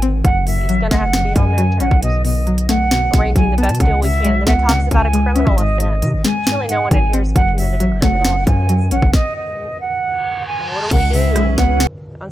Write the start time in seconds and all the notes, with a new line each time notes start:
Already playing: G#1 G#2 D#3 G#3
0.02 C4, closed hi-hat
0.25 F#1 F#2 F#5, kick, closed hi-hat
0.47 F#2 E5, open hi-hat
0.69 A1 F#3, closed hi-hat
0.80 F#1
0.91 F#1 A3 F#5, kick, snare, closed hi-hat
1.13 F#2, snare, closed hi-hat
1.36 F#2 G#5, kick, closed hi-hat
1.58 F#3, closed hi-hat
1.80 A1 C#4 F#5, closed hi-hat
1.91 B1, kick
2.02 B2 D#5, closed hi-hat
2.25 B2 D#5, open hi-hat
2.47 F#3, closed hi-hat
2.58 closed hi-hat
2.69 A3 F#5, snare, closed hi-hat
2.91 B2, snare, closed hi-hat
3.13 B1 B2, kick, snare, closed hi-hat
3.36 B1 F#3 G#5, kick, closed hi-hat
3.58 B3 A5, closed hi-hat
3.63 closed hi-hat
3.69 B2, closed hi-hat
3.75 closed hi-hat
3.80 C#2 C#3 F#5, kick, closed hi-hat
4.02 C#3 E5, open hi-hat
4.24 B1 G#3, closed hi-hat
4.47 C#2 B3 F#5, kick, snare, closed hi-hat
4.69 C#3, snare, closed hi-hat
4.91 C#2 C#3 G#5, kick, closed hi-hat
5.13 G#3, closed hi-hat
5.36 C#4 E5, closed hi-hat
5.47 G#1, kick
5.58 G#2 D#5, closed hi-hat
5.80 G#2 D#5, closed hi-hat
6.02 C3 D#3, closed hi-hat
6.14 G#1
6.24 G#3 G#5, snare, closed hi-hat
6.47 G#2, snare, closed hi-hat
6.69 G#2 F#5, closed hi-hat
6.91 G#1 D#3 G#5, kick, closed hi-hat
7.13 C4, closed hi-hat
7.36 F#1 F#2 F#5, kick, closed hi-hat
7.58 F#2 E5, open hi-hat
7.80 A1 F#3, closed hi-hat
7.91 F#1
8.02 F#1 A3 F#5, kick, snare, closed hi-hat
8.25 F#2, snare, closed hi-hat
8.47 F#2 G#5, kick, closed hi-hat
8.69 F#3, closed hi-hat
8.91 A1 C#4 F#5, closed hi-hat
9.02 F#1, kick
9.13 D#5, kick, snare
9.36 D#5
9.80 F#5
10.02 reverse cymbal
10.47 G#5
10.69 A5
10.91 C#2 C#3 E3 C#4 G#4 B4 F#5, kick, closed hi-hat, crash
11.13 C#3 E5, open hi-hat
11.36 B1 G#3, cross-stick, closed hi-hat
11.58 C#2 B3 F#5, kick, snare, closed hi-hat
11.80 C#3, snare, closed hi-hat